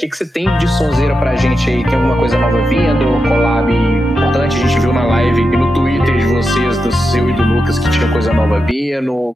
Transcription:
0.46 0.87 A#1 medium
0.46 4.15 F3 medium
0.46 4.13 A#3 medium
0.46 5.97 C4 medium
0.46 4.13 D4 medium
0.46 2.77 A#4 medium
0.93 1.34 A#1 medium
0.93 1.83 D4 medium
1.38 1.80 A#1 medium
1.38 2.31 C4 medium
1.84 2.26 A#1 medium
1.84 3.23 D4 medium
1.84 2.30 A#4 medium
2.31 2.72 A#1 medium
2.31 5.08 C4 medium
2.31 3.27 C5 medium
2.77 3.19 G#1 medium
2.77 3.01 G#4 medium
3.01 3.70 A#4 medium
3.24 3.65 A#1 medium
3.24 4.26 D4 medium
3.24 4.13 A#4 medium
3.71 4.11 A#1 medium
3.71 4.16 A#4 medium
4.16 4.57 F1 medium
4.16 7.84 F3 medium
4.16 7.83 G3 medium
4.16 7.82 F4 medium
4.16 6.45 G4 medium
4.16 5.12 G4 medium
4.63 5.03 F1 medium
4.63 5.53 F4 medium
5.09 5.49 F1 medium
5.09 6.00 C4 soft
5.09 6.03 F4 medium
5.54 5.95 F1 medium
5.54 6.92 F4 medium
6.00 6.47 F1 medium
6.00 8.71 C4 medium
6.00 7.85 D4 medium
6.00 7.37 G4 medium
6.47 6.88 G1 medium
6.47 7.38 G4 medium
6.93 7.34 F1 medium
6.93 7.95 F4 medium
7.39 7.80 F1 medium
7.39 7.85 G4 medium
7.84 8.26 D#2 medium
7.84 8.71 F#3 medium
7.84 8.71 A#3 medium
7.84 8.71 C4 medium
7.84 8.71 D#4 medium
7.84 8.71 F#4 medium
7.84 8.71 A#4 medium
8.31 8.71 D#2 loud
8.31 8.71 D#4 medium

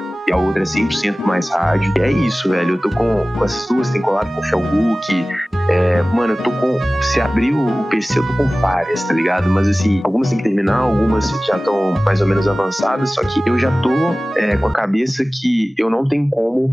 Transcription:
0.00 0.11 G#3 soft
0.00 0.11 B3 soft
0.00 0.11 C#4 soft
0.00 0.12 F#4 soft
0.00 0.12 A#4 medium
0.12 0.31 G#4 medium
0.33 0.89 D#2 medium
0.33 0.55 G4 medium
0.57 0.78 G#4 medium
0.74 0.98 A#3 soft
0.74 0.98 C#4 soft
0.74 0.98 D#4 soft
0.74 0.99 G4 soft
0.74 0.92 A#4 medium
0.93 1.07 G#4 medium
1.07 1.21 G4 medium
1.19 1.41 A#3 medium
1.19 1.42 C#4 soft
1.19 1.42 D#4 soft
1.19 1.42 G4 medium
1.19 1.44 G#4 medium
1.45 1.65 G4 medium
1.63 2.19 G#1 medium
1.63 1.93 A#4 medium
1.95 2.08 B4 medium
2.06 2.28 G#3 soft
2.06 2.28 B3 soft
2.06 2.29 D#4 soft
2.06 2.29 G#4 medium
2.06 2.31 C#5 medium
2.32 2.51 D#5 medium
2.49 2.71 G#3 medium
2.49 2.72 B3 medium
2.49 2.72 D#4 soft
2.49 2.72 G#4 medium
2.49 2.72 C#5 medium
2.73 2.76 B4 medium
2.78 2.82 B4 soft
2.85 2.94 B4 medium
2.91 3.48 A#1 loud
2.91 3.14 G#4 medium
3.15 3.36 G#4 medium
3.35 3.57 G#3 medium
3.35 3.58 A#3 soft
3.35 3.58 D4 soft
3.35 3.58 F4 medium
3.35 3.51 A#4 medium
3.51 3.65 G#4 medium
3.66 3.80 F#4 medium
3.78 4.01 G#3 medium
3.78 4.01 A#3 soft
3.78 4.01 D4 medium
3.78 4.01 F4 medium
3.78 4.02 G#4 medium
4.03 4.23 A#4 medium
4.22 4.78 D#2 loud
4.22 5.29 D#5 medium
4.64 4.87 F#3 soft
4.64 4.88 A#3 soft
4.64 4.88 D#4 soft
4.64 4.88 F#4 medium
5.09 5.32 F#3 medium
5.09 5.32 A#3 medium
5.09 5.32 D#4 medium
5.09 5.32 F#4 medium
5.53 6.09 F#2 loud
5.53 5.97 G#4 medium
5.95 6.18 G#3 medium
5.95 6.18 A#3 soft
5.95 6.19 C#4 soft
5.95 6.19 F#4 soft
5.95 6.19 A#4 medium
6.17 6.39 C#5 medium
6.38 6.61 G#3 soft
6.38 6.61 A#3 soft
6.38 6.62 C#4 soft
6.38 6.62 F#4 medium
6.38 6.83 D#5 medium
6.80 7.37 C#2 medium
6.80 7.25 C#5 loud
7.23 7.46 G#3 medium
7.23 7.46 A#3 soft
7.23 7.47 C#4 medium
7.23 7.47 F#4 medium
7.23 7.37 A#4 medium
7.39 7.49 A#4 medium
7.51 7.66 A#4 medium
7.66 7.89 G#3 medium
7.66 7.89 A#3 soft
7.66 7.89 C#4 soft
7.66 7.90 F#4 medium
7.66 7.97 G#4 medium
8.10 8.65 B1 loud
8.10 8.54 B4 loud
8.51 8.74 F#3 medium
8.51 8.74 B3 soft
8.51 8.74 D4 medium
8.51 8.75 F#4 medium
8.51 8.73 D5 medium
8.82 8.96 B4 medium
8.94 9.17 F#3 medium
8.94 9.17 B3 soft
8.94 9.18 D4 medium
8.94 9.18 F#4 soft
8.94 9.18 A#4 medium
9.18 9.39 B4 medium
9.38 9.94 F#2 loud
9.38 9.79 D5 medium
9.80 10.03 F#3 medium
9.80 10.03 B3 soft
9.80 10.04 D4 medium
9.80 10.03 F#4 medium
10.23 10.46 F#3 medium
10.23 10.46 B3 medium
10.23 10.46 D4 medium
10.23 10.47 F#4 medium
10.67 11.23 C#2 loud
10.67 11.11 G#4 medium
11.08 11.31 G#3 medium
11.08 11.32 C#4 soft
11.08 11.32 D#4 soft
11.08 11.32 F4 medium
11.08 11.33 A#4 medium
11.32 11.54 C#5 medium
11.52 11.75 G#3 soft
11.52 11.75 C#4 soft
11.52 11.76 D#4 medium
11.52 11.76 F4 medium
11.52 11.97 D#5 medium
11.95 12.51 G#1 loud
11.95 12.39 C#5 medium
12.37 12.60 G#3 medium
12.37 12.60 C#4 soft
12.37 12.60 D#4 soft
12.37 12.61 F4 medium
12.37 12.82 A#4 medium
12.79 13.02 G#3 medium
12.79 13.02 C#4 soft
12.79 13.03 D#4 soft
12.79 13.03 F4 medium
12.79 12.88 G#4 medium
12.89 12.96 G#4 soft
12.98 13.12 G#4 medium
13.23 13.78 F#2 loud
13.23 13.67 G#4 medium
13.65 13.87 A#3 medium
13.65 13.87 C#4 soft
13.65 13.88 D#4 soft
13.65 13.88 F#4 medium
13.65 13.89 A#4 medium
13.89 14.09 C#5 medium
14.08 14.30 A#3 medium
14.08 14.30 C#4 soft
14.08 14.30 D#4 soft
14.08 14.31 F#4 medium
14.08 14.32 C#5 medium
14.31 14.52 D#5 medium
14.50 14.74 C#2 loud
14.50 14.74 A#4 medium

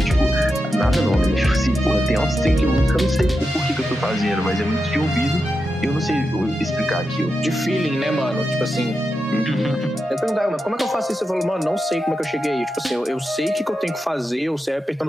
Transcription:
0.00 0.10 F1 loud
0.00 0.12 F2 loud
0.00 0.11 C3 medium
0.00 0.12 D#3 medium
0.00 0.11 F3 loud
0.00 0.11 G#3 medium
0.00 3.36 D#4 medium
0.00 snare medium
0.11 0.33 C2 loud
0.11 3.36 C3 medium
0.11 1.12 C3 loud
0.11 3.36 A#3 medium
0.11 0.49 D#5 loud
0.11 0.69 D#5 loud
0.11 kick loud
0.11 closed hi-hat medium
0.31 0.43 A#1 loud
0.31 1.34 D#3 medium
0.42 0.51 C2 loud
0.42 closed hi-hat soft
0.49 1.53 G3 medium
0.49 0.70 C#5 medium
0.49 closed hi-hat medium
0.55 closed hi-hat medium
0.73 1.75 A#3 loud
0.73 0.91 D#5 medium
0.73 0.92 F5 medium
0.73 closed hi-hat medium
0.83 1.12 G2 loud
0.83 kick loud
0.93 1.96 D#4 medium
0.93 1.32 C5 loud
0.93 1.11 F5 medium
0.93 finger snap loud
0.93 snare loud
0.93 closed hi-hat medium
1.14 1.43 C2 loud
1.14 1.74 C3 medium
1.14 1.32 D#5 medium
1.14 kick medium
1.14 cross-stick medium
1.24 closed hi-hat medium
1.34 1.73 C#5 medium
1.44 2.43 C2 loud
1.44 kick medium
1.44 closed hi-hat medium
1.54 2.15 G3 medium
1.54 closed hi-hat medium
1.75 2.77 C3 medium
1.75 2.14 D#5 loud
1.75 2.33 D#5 loud
1.75 closed hi-hat medium
1.96 2.99 D#3 medium
2.06 closed hi-hat soft
2.16 3.18 G3 medium
2.16 2.35 F5 medium
2.16 closed hi-hat medium
2.37 3.40 A#3 loud
2.37 2.95 A#4 loud
2.37 2.55 D#5 medium
2.37 closed hi-hat medium
2.47 2.77 C2 loud
2.47 kick loud
2.58 3.40 D#4 medium
2.58 2.96 C#5 medium
2.58 closed hi-hat medium
2.78 3.18 C2 loud
2.78 3.40 C3 medium
2.78 kick medium
2.88 closed hi-hat medium
2.99 3.37 C5 medium
2.99 finger snap loud
2.99 snare loud
3.09 closed hi-hat soft
3.16 3.39 D#2 loud
3.16 3.40 G3 medium
3.16 kick loud
3.16 cross-stick loud
3.16 closed hi-hat medium
3.23 closed hi-hat medium
3.29 snare medium
3.40 6.65 F2 medium
3.40 4.41 F2 medium
3.40 6.65 D#3 medium
3.40 6.65 G#4 medium
3.40 3.78 F5 loud
3.40 downlifter medium
3.60 4.63 C3 medium
3.81 4.83 D#3 medium
3.81 3.99 D#5 medium
4.01 5.04 F3 medium
4.01 4.20 F5 medium
4.22 5.24 G#3 medium
4.22 4.40 G5 medium
4.42 5.02 F2 medium
4.42 4.61 F5 medium
4.63 5.02 D#5 medium
4.84 5.44 D#3 medium
5.04 6.06 F2 medium
5.04 5.43 F5 loud
5.25 6.27 C3 medium
5.45 6.47 D#3 medium
5.45 5.63 G5 medium
5.65 6.69 F3 medium
5.65 6.44 G#5 medium
5.87 6.69 G#3 medium
6.07 6.69 F2 medium
6.48 6.68 D#3 medium
6.48 6.66 F5 medium
6.68 9.94 C3 medium
6.68 7.70 C3 medium
6.68 9.94 A#3 medium
6.68 9.94 D#4 medium
6.68 7.07 D#5 loud
6.89 7.92 D#3 medium
7.09 8.11 G3 medium
7.09 7.28 C#5 medium
7.30 8.33 A#3 medium
7.30 7.48 D#5 medium
7.50 8.53 D#4 medium
7.50 7.69 F5 medium
7.71 8.31 C3 medium
7.71 7.89 D#5 medium
7.92 8.30 C#5 medium
8.12 8.73 G3 medium
8.33 9.34 C3 medium
8.33 8.71 D#5 loud
8.53 9.56 D#3 medium
8.74 9.76 G3 medium
8.74 8.92 F5 medium
8.94 9.97 A#3 medium
8.94 9.13 D#5 medium
9.15 9.97 D#4 medium
9.15 9.54 C#5 medium
9.36 9.97 C3 medium
9.56 9.95 C5 medium
9.77 9.97 G3 medium
9.97 10.55 D#5 loud
9.97 10.36 F5 loud
9.97 closed hi-hat medium
10.18 closed hi-hat medium
10.28 closed hi-hat medium
10.38 10.57 D#5 medium
10.59 10.77 F5 medium
10.59 10.79 F5 medium
10.59 closed hi-hat medium
10.79 11.18 C5 loud
10.79 10.98 G5 medium
10.79 finger snap loud
10.79 snare loud
10.79 closed hi-hat medium
11.00 11.18 F5 medium
11.10 closed hi-hat medium
11.20 11.59 D#5 medium
11.41 closed hi-hat medium
11.62 12.20 D#5 loud
11.62 12.00 F5 loud
11.62 closed hi-hat medium
11.82 closed hi-hat medium
11.92 closed hi-hat soft
12.03 12.21 G5 medium
12.23 12.81 F5 medium
12.23 13.01 G#5 medium
12.23 closed hi-hat medium
12.44 closed hi-hat medium
12.75 closed hi-hat medium
12.85 finger snap loud
12.85 snare loud
13.05 13.24 F5 medium
13.05 closed hi-hat medium
13.26 13.65 D#5 loud
13.26 13.84 D#5 loud
13.26 closed hi-hat medium
13.47 closed hi-hat medium
13.57 closed hi-hat medium
13.67 13.85 C#5 medium
13.88 14.04 D#5 medium
13.88 14.04 F5 medium
13.88 closed hi-hat medium

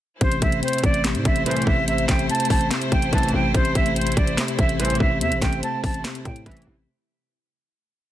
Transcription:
0.21 0.41 A1 loud
0.21 1.03 C3 loud
0.21 6.84 A3 medium
0.21 6.84 E4 medium
0.21 6.84 C5 medium
0.21 0.39 C5 loud
0.21 kick loud
0.21 closed hi-hat medium
0.32 closed hi-hat medium
0.42 0.62 A1 loud
0.42 1.24 A3 medium
0.42 0.59 E5 medium
0.42 kick loud
0.42 closed hi-hat loud
0.52 closed hi-hat medium
0.63 1.67 C4 loud
0.63 0.80 C5 loud
0.63 closed hi-hat medium
0.68 closed hi-hat medium
0.73 closed hi-hat medium
0.78 closed hi-hat medium
0.83 1.16 A1 loud
0.83 1.01 D5 medium
0.83 kick loud
0.83 closed hi-hat medium
0.94 closed hi-hat medium
1.04 1.66 C3 medium
1.04 snare loud
1.04 clap medium
1.04 closed hi-hat medium
1.15 1.25 A2 loud
1.15 closed hi-hat medium
1.25 1.45 A1 loud
1.25 2.07 A3 medium
1.25 1.43 E5 medium
1.25 kick loud
1.25 closed hi-hat medium
1.36 closed hi-hat medium
1.46 1.76 C2 loud
1.46 1.76 A2 loud
1.46 1.76 E3 loud
1.46 1.64 C5 medium
1.46 closed hi-hat medium
1.51 closed hi-hat medium
1.57 closed hi-hat medium
1.62 closed hi-hat soft
1.67 2.07 A1 loud
1.67 1.87 C3 medium
1.67 1.84 E5 medium
1.67 kick loud
1.88 2.70 C3 medium
1.88 2.05 E5 loud
1.88 closed hi-hat medium
1.98 closed hi-hat medium
2.09 2.29 A1 loud
2.09 2.26 G5 medium
2.09 kick loud
2.09 snare loud
2.09 clap medium
2.09 closed hi-hat loud
2.19 closed hi-hat medium
2.30 3.34 C4 medium
2.30 2.47 A5 medium
2.30 closed hi-hat medium
2.35 closed hi-hat medium
2.40 closed hi-hat medium
2.45 closed hi-hat medium
2.50 2.70 A1 loud
2.50 2.68 A5 medium
2.50 kick medium
2.50 open hi-hat medium
2.61 closed hi-hat medium
2.71 3.32 C3 medium
2.71 snare loud
2.71 clap loud
2.71 closed hi-hat medium
2.82 closed hi-hat medium
2.92 3.12 A1 loud
2.92 3.54 A3 medium
2.92 3.09 G5 medium
2.92 kick loud
2.92 closed hi-hat medium
3.02 closed hi-hat medium
3.13 3.33 A1 loud
3.13 3.42 C2 loud
3.13 3.42 A2 loud
3.13 3.42 E3 loud
3.13 3.30 A5 medium
3.13 kick loud
3.13 closed hi-hat medium
3.18 closed hi-hat medium
3.23 closed hi-hat medium
3.28 closed hi-hat soft
3.33 3.54 A1 loud
3.33 3.53 C3 medium
3.33 3.51 G5 loud
3.54 3.74 A1 loud
3.54 4.37 C3 loud
3.54 3.72 C5 loud
3.54 kick loud
3.54 closed hi-hat medium
3.65 closed hi-hat medium
3.75 4.15 A1 loud
3.75 4.57 A3 medium
3.75 3.93 E5 medium
3.75 kick medium
3.75 closed hi-hat loud
3.86 closed hi-hat medium
3.96 5.00 C4 medium
3.96 4.14 C5 medium
3.96 closed hi-hat medium
4.01 closed hi-hat medium
4.07 closed hi-hat medium
4.12 closed hi-hat medium
4.17 4.37 A1 loud
4.17 4.34 D5 medium
4.17 kick loud
4.17 closed hi-hat medium
4.27 closed hi-hat medium
4.38 4.99 C3 medium
4.38 snare loud
4.38 clap loud
4.38 closed hi-hat medium
4.48 closed hi-hat medium
4.59 4.99 A1 loud
4.59 5.41 A3 medium
4.59 4.76 E5 loud
4.59 kick loud
4.59 closed hi-hat medium
4.69 closed hi-hat medium
4.79 5.09 C2 loud
4.79 5.09 A2 loud
4.79 5.09 E3 loud
4.79 4.97 C5 medium
4.79 closed hi-hat medium
4.85 closed hi-hat medium
4.90 closed hi-hat medium
4.95 closed hi-hat soft
5.00 5.23 A1 loud
5.00 5.20 C3 medium
5.00 5.18 E5 loud
5.00 kick medium
5.21 5.33 E2 loud
5.21 6.03 C3 medium
5.21 5.39 E5 loud
5.21 closed hi-hat loud
5.32 5.41 A1 loud
5.32 closed hi-hat medium
5.42 5.62 A1 loud
5.42 6.24 A3 medium
5.42 5.59 G5 medium
5.42 kick loud
5.42 snare loud
5.42 clap medium
5.42 closed hi-hat loud
5.53 closed hi-hat medium
5.63 6.67 C4 medium
5.63 5.80 A5 medium
5.63 closed hi-hat medium
5.84 6.04 A1 loud
5.84 6.01 A5 medium
5.84 kick loud
5.84 open hi-hat medium
5.94 closed hi-hat medium
6.05 6.66 C3 loud
6.05 snare loud
6.05 clap medium
6.05 closed hi-hat medium
6.15 closed hi-hat medium
6.25 6.45 A2 loud
6.25 6.88 A3 medium
6.25 6.43 G5 medium
6.25 kick loud
6.25 closed hi-hat medium
6.36 closed hi-hat medium
6.46 6.66 A1 loud
6.46 6.76 C2 loud
6.46 6.76 A2 loud
6.46 6.76 E3 loud
6.46 6.64 E5 medium
6.46 kick loud
6.46 closed hi-hat medium
6.51 closed hi-hat medium
6.57 closed hi-hat medium
6.62 closed hi-hat soft
6.67 6.87 A1 loud
6.67 6.88 C3 medium

